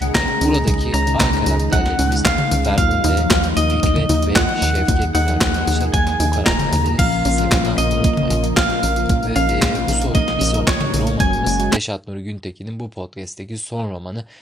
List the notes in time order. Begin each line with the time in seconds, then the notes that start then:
Already playing: C#2 C#3 D#3 G#3 C#4 D#4 G#4
0.02 closed hi-hat, tambourine
0.15 C#2 D#4 A#5 A#6, kick, snare, clap, closed hi-hat, tambourine
0.28 closed hi-hat
0.41 C#2 C#4, open hi-hat, tambourine
0.54 closed hi-hat, tambourine
0.67 C#2 C#3 G#3 C#4 D#4 G#4, kick, closed hi-hat, tambourine
0.81 tambourine
0.94 C#2 C#4 A#5 A#6, open hi-hat, tambourine
1.07 C#3 G#3 C#4 D#4 G#4, closed hi-hat, tambourine
1.20 C#2 D#4, kick, snare, clap, closed hi-hat, tambourine
1.33 closed hi-hat, tambourine
1.46 C#2 C#4, open hi-hat, tambourine
1.60 closed hi-hat, tambourine
1.72 C#2 G#3 F#5 F#6, kick, closed hi-hat, tambourine
1.86 snare, closed hi-hat
1.99 C#2 C#4, open hi-hat, tambourine
2.12 closed hi-hat, tambourine
2.25 C#2 D#4 F5 F6, kick, snare, clap, closed hi-hat, tambourine
2.38 closed hi-hat, mid tom
2.51 C#2 C#4, open hi-hat, mid tom, tambourine
2.65 closed hi-hat, tambourine
2.78 D#2 F#3 A#3 D#4 F4 F5 F6, kick, closed hi-hat, tambourine
2.91 tambourine
3.04 D#2 D#4, open hi-hat, tambourine
3.17 F3 F#3 A#3 D#4, closed hi-hat, tambourine
3.30 D#2 F4, kick, snare, clap, closed hi-hat, tambourine
3.44 closed hi-hat, tambourine
3.57 D#2 D#4 D#5 D#6, open hi-hat, tambourine
3.70 closed hi-hat, tambourine
3.83 D#2 A#3, kick, closed hi-hat, tambourine
3.96 closed hi-hat, mid tom
4.09 D#2 D#4, open hi-hat, tambourine
4.22 closed hi-hat, tambourine
4.36 D#2 F4 F#5 F#6, kick, snare, clap, closed hi-hat, tambourine
4.49 closed hi-hat
4.62 D#2 D#4, open hi-hat, tambourine
4.75 closed hi-hat, tambourine
4.88 D#2 F#3 A#3 D#4 F4 G#4, kick, closed hi-hat, tambourine
5.02 closed hi-hat, tambourine
5.15 D#2 D#4 F#5 F#6, open hi-hat, tambourine
5.28 F3 F#3 A#3 D#4, closed hi-hat, tambourine
5.41 D#2 F4, kick, snare, clap, closed hi-hat, tambourine
5.54 closed hi-hat, tambourine
5.67 D#2 D#4, open hi-hat, tambourine
5.81 closed hi-hat, tambourine
5.93 D#2 A#3 G#5 G#6, kick, closed hi-hat, tambourine
6.07 snare, closed hi-hat, tambourine
6.20 D#2 D#4, open hi-hat, tambourine
6.33 closed hi-hat, tambourine
6.46 D#1 F4 A#5 A#6, kick, snare, clap, closed hi-hat, tambourine
6.59 closed hi-hat, mid tom, tambourine
6.72 D#2 D#4, open hi-hat, mid tom, tambourine
6.86 closed hi-hat, tambourine
6.99 A#1 A#2 C#3 F3 A#3 C#4 F4 A#4 F5 F6, kick, closed hi-hat, crash, tambourine
7.12 tambourine
7.25 A#1 C#4, open hi-hat, tambourine
7.38 A#2 F3 A#3 C#4 F4, closed hi-hat, tambourine
7.52 A#1 F4, kick, snare, clap, closed hi-hat, tambourine
7.65 closed hi-hat, tambourine
7.78 A#1 C#4 D#5 D#6, open hi-hat, tambourine
7.91 closed hi-hat, tambourine
8.04 A#1 A#3, kick, closed hi-hat, tambourine
8.17 closed hi-hat, mid tom
8.30 A#1 C#4, open hi-hat, tambourine
8.44 closed hi-hat, tambourine
8.57 A#1 F4 F5 F6, kick, snare, clap, closed hi-hat, tambourine
8.70 closed hi-hat
8.83 A#1 C#4, open hi-hat, tambourine
8.96 closed hi-hat, tambourine
9.09 A#1 A#2 F3 A#3 C#4 D#4 F4, kick, closed hi-hat, tambourine
9.23 tambourine
9.36 A#1 C#4 F5 F6, open hi-hat, tambourine
9.49 A#2 F3 A#3 C#4 F4, closed hi-hat, tambourine
9.62 A#1 F4, kick, snare, clap, closed hi-hat, tambourine
9.75 closed hi-hat, tambourine
9.88 A#1 C#4, open hi-hat, tambourine
10.02 closed hi-hat, tambourine
10.15 A#1 A#3 D#5 D#6, kick, closed hi-hat, tambourine
10.28 snare, closed hi-hat
10.41 A#1 C#4, open hi-hat, tambourine
10.54 closed hi-hat, tambourine
10.67 A#1 F4 C#5 C#6, kick, snare, clap, closed hi-hat, tambourine
10.81 closed hi-hat, mid tom
10.94 A#1 C#4, open hi-hat, mid tom, tambourine
11.07 closed hi-hat, tambourine
11.20 F#1 F#3 G#3 A#3 C#4 F#4 G#5 G#6, kick, closed hi-hat, tambourine
11.33 tambourine
11.46 F#1 A#3, open hi-hat, tambourine
11.60 G#3 A#3 C#4 F#4, closed hi-hat, tambourine
11.73 F#1 C#4, kick, snare, clap, closed hi-hat, tambourine